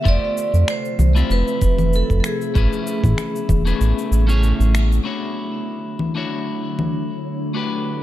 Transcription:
0.00 2.53 C3 medium
0.00 2.53 F3 medium
0.00 5.02 A3 medium
0.00 1.11 A3 medium
0.00 5.02 E5 medium
0.04 0.18 F1 loud
0.04 0.06 E4 medium
0.04 1.12 F4 medium
0.04 1.12 G4 medium
0.04 1.13 C5 loud
0.04 0.71 D5 loud
0.04 kick loud
0.04 cabasa soft
0.38 cabasa medium
0.54 0.64 F2 medium
0.54 cabasa soft
0.68 1.34 C5 loud
0.68 finger snap medium
0.68 cabasa soft
0.85 cabasa soft
0.99 1.23 C2 loud
0.99 low conga medium
0.99 cabasa medium
1.15 2.51 A3 medium
1.15 2.53 C4 medium
1.15 2.52 E4 medium
1.15 2.52 F4 medium
1.15 2.53 G4 medium
1.15 cabasa soft
1.30 1.43 F1 medium
1.30 1.96 B4 loud
1.30 cabasa soft
1.48 cabasa soft
1.62 2.03 F1 medium
1.62 kick loud
1.62 cabasa medium
1.78 low conga medium
1.78 cabasa soft
1.93 2.19 A4 medium
1.93 cabasa soft
2.10 2.21 F1 medium
2.10 kick medium
2.10 cabasa soft
2.20 2.25 A4 medium
2.20 finger snap medium
2.24 4.40 G#4 medium
2.24 cabasa medium
2.41 cabasa soft
2.54 2.68 A1 loud
2.54 5.03 C#3 medium
2.54 3.62 A3 medium
2.54 5.03 B3 medium
2.54 3.62 C#4 medium
2.54 3.62 E4 medium
2.54 5.03 G#4 medium
2.54 3.63 G#4 medium
2.54 3.63 B4 medium
2.54 kick loud
2.54 cabasa soft
2.73 cabasa soft
2.87 cabasa medium
3.03 3.14 A2 medium
3.03 kick medium
3.03 low conga medium
3.03 cabasa soft
3.18 finger snap medium
3.18 cabasa soft
3.36 cabasa soft
3.49 3.73 E1 loud
3.49 kick loud
3.49 low conga medium
3.49 cabasa medium
3.65 4.25 A3 medium
3.65 4.25 C#4 medium
3.65 4.26 E4 medium
3.65 4.26 G#4 medium
3.65 4.26 B4 medium
3.65 cabasa soft
3.81 3.93 A1 medium
3.81 cabasa soft
3.99 cabasa soft
4.11 4.53 A1 medium
4.11 cabasa medium
4.27 5.01 A3 loud
4.27 5.02 C#4 medium
4.27 5.02 E4 medium
4.27 5.02 G#4 medium
4.27 5.03 C#5 loud
4.27 cabasa soft
4.43 cabasa soft
4.60 5.00 A1 medium
4.60 cabasa soft
4.75 finger snap medium
4.75 cabasa medium
4.92 cabasa soft
5.03 7.53 D3 medium
5.03 7.53 F#3 medium
5.03 6.12 A3 medium
5.03 8.03 A3 medium
5.03 6.12 D4 medium
5.03 6.12 E4 medium
5.03 7.53 E4 medium
5.03 6.13 F#4 medium
5.03 7.53 C#5 medium
5.03 6.13 C#5 medium
5.99 low conga medium
6.15 7.51 A3 medium
6.15 7.52 D4 medium
6.15 7.52 E4 medium
6.15 7.53 F#4 medium
6.15 7.53 C#5 medium
6.79 low conga medium
7.54 8.03 A3 medium
7.54 8.03 D4 medium
7.54 8.03 F#4 medium
7.54 8.03 G4 medium
7.54 8.03 B4 medium

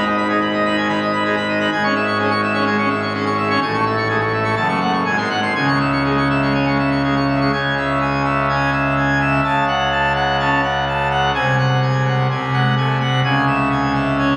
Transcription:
0.00 1.67 G#1 medium
0.00 1.68 G#2 medium
0.05 0.16 D#5 medium
0.17 0.28 B5 medium
0.29 0.40 D#4 medium
0.29 0.40 G#4 medium
0.41 0.52 B5 medium
0.53 0.64 D#5 medium
0.65 0.76 D#4 medium
0.65 0.76 B5 medium
0.77 0.88 D#3 medium
0.77 0.88 G#5 medium
0.89 0.99 D#4 medium
0.89 1.00 B5 medium
1.01 1.12 D#5 medium
1.13 1.23 B5 medium
1.25 1.35 D#4 medium
1.25 1.35 G#4 medium
1.37 1.47 B5 medium
1.49 1.59 D#5 medium
1.60 1.70 D#4 medium
1.60 1.70 B5 medium
1.72 3.57 G#1 medium
1.72 3.58 G#2 medium
1.72 1.83 G#5 medium
1.84 1.94 C#4 medium
1.84 1.94 C#6 medium
1.95 2.06 E5 medium
2.07 2.18 C#6 medium
2.19 2.29 C#4 medium
2.19 2.29 G#4 medium
2.30 2.41 C#6 medium
2.43 2.53 E5 medium
2.54 2.65 C#4 medium
2.54 2.65 C#6 medium
2.66 2.77 G#3 medium
2.66 2.77 G#5 medium
2.78 2.89 C#4 medium
2.78 2.89 C#6 medium
2.90 3.01 E5 medium
3.02 3.13 C#6 medium
3.14 3.24 C#4 medium
3.14 3.24 G#4 medium
3.26 3.37 C#6 medium
3.38 3.48 E5 medium
3.50 3.60 C#4 medium
3.50 3.60 C#6 medium
3.62 4.54 A1 medium
3.62 4.54 A2 medium
3.62 3.72 G#5 medium
3.74 3.84 A3 medium
3.74 3.84 C#6 loud
3.86 3.96 E5 medium
3.98 4.08 C#6 medium
4.09 4.20 A3 medium
4.09 4.20 G#4 medium
4.21 4.32 C#6 medium
4.33 4.43 E5 medium
4.44 4.55 A3 medium
4.44 4.55 C#6 medium
4.56 5.04 F#1 medium
4.56 5.04 F#2 medium
4.56 4.67 A5 medium
4.69 4.80 A3 medium
4.69 4.80 C#6 loud
4.81 4.92 F#5 medium
4.93 5.03 C#6 medium
5.05 5.53 G#1 medium
5.05 5.53 G#2 medium
5.05 5.16 G#5 medium
5.17 5.28 G#3 medium
5.17 5.28 C6 medium
5.30 5.41 F#5 medium
5.42 5.53 C6 medium
5.55 7.49 C#2 medium
5.55 7.49 C#3 medium
5.55 5.66 G#5 medium
5.68 5.79 G#3 medium
5.68 5.79 C#6 medium
5.80 5.91 E5 medium
5.92 6.03 C#6 medium
6.04 6.16 G#3 medium
6.04 6.16 G#4 medium
6.17 6.28 C#6 medium
6.30 6.41 E5 medium
6.42 6.53 G#3 medium
6.42 6.53 C#6 medium
6.54 6.65 C#4 medium
6.54 6.65 G#5 medium
6.66 6.78 G#3 medium
6.66 6.77 C#6 medium
6.79 6.90 E5 medium
6.91 7.02 C#6 medium
7.03 7.15 G#3 medium
7.03 7.15 G#4 medium
7.16 7.27 C#6 medium
7.28 7.39 E5 medium
7.41 7.51 G#3 medium
7.41 7.51 C#6 medium
7.53 9.40 C#2 medium
7.53 9.40 C#3 medium
7.53 7.74 G#5 loud
7.77 7.98 E5 medium
8.01 8.22 G#5 medium
8.25 8.46 E5 medium
8.49 8.70 C#4 medium
8.49 8.70 G#5 medium
8.72 8.94 E5 medium
8.97 9.18 G#5 medium
9.21 9.41 E5 medium
9.44 11.31 C#2 medium
9.44 11.31 C#3 medium
9.44 9.65 A5 loud
9.67 9.89 F#5 medium
9.92 10.13 A5 medium
10.15 10.37 F#5 medium
10.40 10.61 C#4 medium
10.40 10.61 A5 medium
10.63 10.85 F#5 medium
10.87 11.08 A5 medium
11.11 11.31 F#5 medium
11.34 12.28 C2 medium
11.34 12.28 C3 medium
11.34 11.56 G#5 loud
11.58 11.80 F#5 medium
11.82 12.03 G#5 medium
12.06 12.27 F#5 medium
12.30 13.21 C2 medium
12.30 13.21 C3 medium
12.30 12.51 G#5 medium
12.53 12.74 G#3 medium
12.53 12.74 F#5 medium
12.77 12.97 A3 medium
12.77 12.98 G#5 medium
13.00 13.20 F#5 medium
13.24 14.37 C#2 medium
13.24 14.37 C#3 medium
13.24 13.45 G#5 loud
13.47 13.68 E5 medium
13.71 13.92 G#5 medium
13.94 14.16 E5 medium
14.18 14.37 C#4 medium
14.18 14.37 G#5 medium

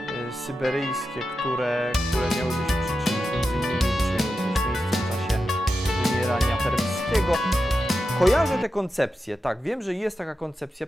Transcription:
0.00 0.26 D3 medium
0.00 0.44 F#3 medium
0.08 1.75 D2 medium
0.08 0.45 A4 medium
0.27 1.38 D3 soft
0.45 1.20 F#3 medium
0.65 1.01 C#4 medium
0.65 0.83 G#4 medium
0.82 1.93 E4 soft
0.82 1.01 C#5 medium
1.01 1.93 C#4 medium
1.01 1.20 B4 medium
1.21 1.96 F#3 medium
1.21 1.38 A4 medium
1.39 2.32 D3 medium
1.39 1.58 C#5 medium
1.58 1.95 A4 medium
1.76 1.95 D2 medium
1.94 2.16 E2 medium
1.94 3.42 E2 medium
1.94 2.13 D5 medium
1.94 kick loud
1.94 crash medium
2.12 2.23 A3 medium
2.12 2.52 G#4 loud
2.12 2.32 B4 medium
2.12 kick medium
2.12 closed hi-hat medium
2.22 2.30 E2 medium
2.22 2.49 B3 medium
2.30 3.04 E3 medium
2.30 2.69 G#4 medium
2.30 snare loud
2.30 closed hi-hat medium
2.42 2.63 E2 medium
2.50 2.85 B3 medium
2.50 3.11 B4 loud
2.50 snare soft
2.50 closed hi-hat medium
2.69 2.83 E2 medium
2.69 3.81 D4 medium
2.69 2.89 D5 medium
2.69 kick medium
2.69 closed hi-hat medium
2.87 3.02 D2 medium
2.87 3.61 B3 medium
2.87 3.06 C#5 medium
2.87 closed hi-hat medium
3.05 3.21 G#2 loud
3.05 3.78 E3 medium
3.05 3.44 B4 medium
3.05 snare loud
3.05 closed hi-hat medium
3.09 3.47 C#5 loud
3.24 3.33 F#3 medium
3.24 closed hi-hat medium
3.33 3.49 B1 medium
3.33 3.80 G#3 medium
3.43 3.78 E2 medium
3.43 3.81 B4 loud
3.43 kick loud
3.43 closed hi-hat medium
3.54 3.61 D2 medium
3.61 3.70 A3 medium
3.61 3.80 D5 medium
3.61 closed hi-hat medium
3.70 3.79 F2 medium
3.70 3.80 B3 medium
3.80 5.29 F#2 medium
3.80 3.95 F#2 loud
3.80 4.00 C#5 medium
3.80 4.20 C#5 loud
3.80 kick loud
3.80 closed hi-hat medium
3.99 4.14 F#2 medium
3.99 4.38 C#4 medium
3.99 4.19 A4 medium
3.99 kick medium
3.99 closed hi-hat medium
4.18 4.25 C#2 medium
4.18 4.92 F#3 medium
4.18 4.56 F#4 medium
4.18 4.57 B4 loud
4.18 snare loud
4.18 closed hi-hat loud
4.38 4.52 F#3 medium
4.38 4.75 C#4 medium
4.38 closed hi-hat medium
4.55 5.65 E4 medium
4.55 4.92 A4 medium
4.55 4.74 C#5 medium
4.55 kick medium
4.55 closed hi-hat loud
4.66 4.83 C#2 medium
4.74 5.49 C#4 medium
4.74 4.93 B4 medium
4.74 closed hi-hat medium
4.83 4.97 F#2 medium
4.92 6.03 F#3 medium
4.92 5.45 F#4 medium
4.92 5.30 A4 medium
4.92 snare loud
4.92 closed hi-hat medium
5.02 5.23 F#2 medium
5.11 5.86 A3 medium
5.11 closed hi-hat medium
5.29 5.65 F#2 medium
5.29 5.44 A2 medium
5.29 kick medium
5.29 closed hi-hat medium
5.48 5.55 F#2 medium
5.48 5.65 C#4 medium
5.48 5.67 C#5 medium
5.48 closed hi-hat medium
5.67 5.88 F#2 loud
5.67 7.15 F#2 medium
5.67 5.86 D5 medium
5.67 kick loud
5.67 crash medium
5.85 6.23 A3 medium
5.85 6.25 A4 loud
5.85 6.04 B4 medium
5.85 kick medium
5.85 closed hi-hat medium
5.95 6.02 F#2 medium
6.03 6.77 D3 medium
6.03 6.41 A4 medium
6.03 snare loud
6.03 closed hi-hat medium
6.13 6.34 F#2 medium
6.23 6.58 A3 medium
6.23 6.82 C#5 loud
6.23 closed hi-hat medium
6.41 6.55 F#2 medium
6.41 7.50 F#4 medium
6.41 6.60 D5 medium
6.41 kick loud
6.41 closed hi-hat medium
6.58 6.74 C#2 medium
6.58 7.33 A3 medium
6.58 6.79 C#5 medium
6.58 closed hi-hat medium
6.78 6.93 F#2 loud
6.78 7.88 D3 medium
6.78 7.16 A4 medium
6.78 7.17 D5 loud
6.78 snare loud
6.78 closed hi-hat loud
6.97 8.62 F#3 medium
6.97 closed hi-hat medium
7.07 7.21 A1 medium
7.14 7.51 F#2 medium
7.14 7.55 B4 loud
7.14 kick loud
7.14 closed hi-hat loud
7.26 7.32 C#2 loud
7.33 7.70 A3 medium
7.33 7.54 C#5 medium
7.33 snare soft
7.33 closed hi-hat medium
7.45 7.51 F#3 medium
7.52 7.67 B1 loud
7.52 7.89 B2 medium
7.52 7.92 C#5 loud
7.52 7.71 D5 medium
7.52 kick medium
7.52 closed hi-hat medium
7.71 7.85 B1 medium
7.71 7.81 A3 medium
7.71 7.89 B4 medium
7.71 kick medium
7.71 closed hi-hat medium
7.81 8.08 B3 soft
7.89 7.97 F#2 loud
7.89 8.62 D3 medium
7.89 8.27 A4 medium
7.89 8.29 B4 loud
7.89 snare loud
7.89 closed hi-hat loud
8.09 8.23 B2 medium
8.09 8.45 B3 medium
8.09 closed hi-hat medium
8.26 8.62 D4 medium
8.26 8.62 A4 loud
8.26 8.45 D5 medium
8.26 kick medium
8.26 snare soft
8.26 closed hi-hat medium
8.37 8.55 F#2 medium
8.45 8.62 B3 medium
8.45 8.62 C#5 medium
8.45 closed hi-hat medium
8.55 8.62 B1 medium

